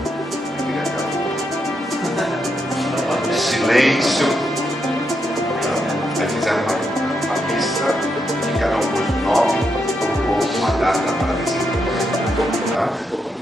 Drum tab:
SH |x-xxx-xxx-xxx-xx|x-xxx-xxx-xxx-xx|x-xxx-xxx-xxx-xx|x-xxx-xxx-xxx-xx|
BD |----------------|----------------|----------------|----------------|

SH |x-xxx-xxx-xxx-xx|x-xxx-xxx-xxx-xx|
BD |o---o---o---o---|o---o---o---o---|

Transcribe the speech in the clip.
Aí virei a cara, Silêncio. Tá? Aí fizeram uma, uma lista que cada um pôs o nome e colocou uma data para a visita. Tá?